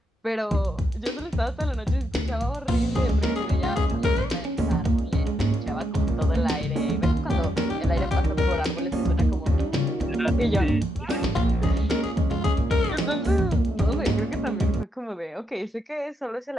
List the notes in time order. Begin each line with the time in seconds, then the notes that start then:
0.51 A#1, kick, closed hi-hat
0.65 closed hi-hat
0.79 kick, closed hi-hat
0.92 closed hi-hat
1.06 snare, closed hi-hat
1.19 muted upright bass stroke, closed hi-hat
1.33 F2, kick, closed hi-hat
1.47 closed hi-hat
1.60 kick, closed hi-hat
1.74 muted upright bass stroke, closed hi-hat
1.87 F2, kick, closed hi-hat
2.01 closed hi-hat
2.14 D2, snare, closed hi-hat
2.28 snare, closed hi-hat
2.41 A#1, closed hi-hat
2.55 closed hi-hat
2.68 A#1 A#2 A#3 F4, kick, closed hi-hat, crash
2.82 G#3 C#4, closed hi-hat
2.95 D3 G#3 C#4 G#4, muted clean electric guitar stroke, kick, closed hi-hat, muted conga
3.09 D2 G#3, closed hi-hat
3.22 G#3 A#3 C#4 A#4, snare, closed hi-hat, high conga
3.36 A#2 G#4, muted upright bass stroke, closed hi-hat
3.49 F2 G#3 C#4, muted clean electric guitar stroke, kick, closed hi-hat
3.63 G#3 F4, closed hi-hat, low conga
3.76 G#3 C#4 G#4, muted upright bass stroke, kick, closed hi-hat, muted conga
3.90 A#2, closed hi-hat
4.03 G#3 C#4 A#4, kick, closed hi-hat
4.17 A#1, closed hi-hat
4.30 muted clean electric guitar stroke, snare, closed hi-hat, high conga
4.44 C#4, snare, closed hi-hat
4.57 D2 D3 G#3 A#3 C#4, open hi-hat
4.71 A1, closed hi-hat, high conga
4.85 A#2 A#3, kick, closed hi-hat, muted conga
4.99 G#3 C#4, closed hi-hat
5.13 A#1 D3 G#3 C#4, muted clean electric guitar stroke, kick, closed hi-hat, muted conga
5.27 G#3, closed hi-hat
5.39 G#2 G#3 A#3 C#4, snare, closed hi-hat, high conga
5.53 A#2, closed hi-hat
5.66 A#2 G#3 C#4, muted clean electric guitar stroke, closed hi-hat
5.81 G#3, closed hi-hat
5.94 G#3 C#4, kick, closed hi-hat, muted conga, low conga
6.07 A#1 A#2, closed hi-hat
6.21 G#3 C#4, muted clean electric guitar stroke, kick, closed hi-hat
6.34 D2 A#3, closed hi-hat
6.48 muted upright bass stroke, muted clean electric guitar stroke, snare, closed hi-hat, high conga
6.61 C#2, snare, closed hi-hat
6.75 D3 G#3 A#3 C#4, open hi-hat
6.88 D2 G#3, closed hi-hat, high conga
7.03 D#2 D#3 A#3 F4, kick, closed hi-hat, muted conga
7.16 G3 C#4, closed hi-hat
7.29 F3 G3 C#4 G4, muted clean electric guitar stroke, kick, closed hi-hat, muted conga
7.42 F2 G3, closed hi-hat
7.56 G3 A#3 C#4 A#4, snare, closed hi-hat, high conga
7.70 D#3 G4, muted upright bass stroke, closed hi-hat
7.83 A#1 G3 C#4, muted clean electric guitar stroke, kick, closed hi-hat
7.97 G3 F4, closed hi-hat, low conga
8.11 G3 C#4 G4, muted upright bass stroke, kick, closed hi-hat, muted conga
8.24 D#3, closed hi-hat
8.37 G3 C#4 A#4, kick, closed hi-hat
8.51 D#2, closed hi-hat
8.64 muted clean electric guitar stroke, snare, closed hi-hat, high conga
8.78 C#4, snare, closed hi-hat
8.92 G2 F3 G3 A#3 C#4, open hi-hat
9.05 D2, closed hi-hat, high conga
9.19 D#3 A#3, kick, closed hi-hat, muted conga
9.33 G3 C#4, closed hi-hat
9.46 D#2 F3 G3 C#4, muted clean electric guitar stroke, kick, closed hi-hat, muted conga
9.59 G3, closed hi-hat
9.73 C#3 G3 C#4, snare, closed hi-hat, high conga
9.86 D#3, closed hi-hat
10.00 D#3 G3 C#4, muted clean electric guitar stroke, closed hi-hat
10.14 A#3, closed hi-hat
10.27 G3 A#3 C#4, kick, closed hi-hat, muted conga, low conga
10.41 D#2 D#3, closed hi-hat
10.54 G3 C#4, muted clean electric guitar stroke, kick, closed hi-hat, low conga
10.68 G2 A#3, closed hi-hat
10.82 muted clean electric guitar stroke, muted upright bass stroke, closed hi-hat, high conga
10.95 F2, closed hi-hat
11.08 F3 G3 C#4, snare, open hi-hat
11.22 A1 G3, snare, closed hi-hat, high conga
11.35 A#1 A#2 A#3 F4, kick, closed hi-hat, muted conga
11.50 G#3 C#4, closed hi-hat
11.62 D3 G#3 C#4 G#4, muted clean electric guitar stroke, kick, closed hi-hat, muted conga
11.76 D2 G#3, closed hi-hat
11.90 G#3 A#3 C#4 A#4, snare, closed hi-hat, high conga
12.02 A#2 G#4, muted upright bass stroke, closed hi-hat
12.16 F2 G#3 C#4, muted clean electric guitar stroke, kick, closed hi-hat
12.30 G#3 F4, closed hi-hat, low conga
12.44 G#3 C#4 G#4, muted upright bass stroke, kick, closed hi-hat, muted conga
12.57 A#2, closed hi-hat
12.71 G#3 C#4 A#4, kick, closed hi-hat
12.84 A#1, closed hi-hat
12.97 G#3 C#4, muted clean electric guitar stroke, snare, closed hi-hat, high conga
13.11 A#2 C#4, snare, closed hi-hat
13.25 D2 G#3 A#3 C#4, open hi-hat
13.38 A1, closed hi-hat, high conga
13.51 A#2 A#3, kick, closed hi-hat
13.65 G#3 C#4, closed hi-hat
13.79 A#1 D3 G#3 C#4, muted clean electric guitar stroke, kick, closed hi-hat, muted conga
13.92 G#3, closed hi-hat
14.05 G#2 G#3 A#3 C#4, snare, closed hi-hat, high conga
14.19 A#2, closed hi-hat
14.33 A#2 G#3 C#4, muted clean electric guitar stroke, closed hi-hat
14.47 G#3, closed hi-hat
14.60 G#3 C#4, kick, closed hi-hat, muted conga, low conga
14.74 A#1 A#2, closed hi-hat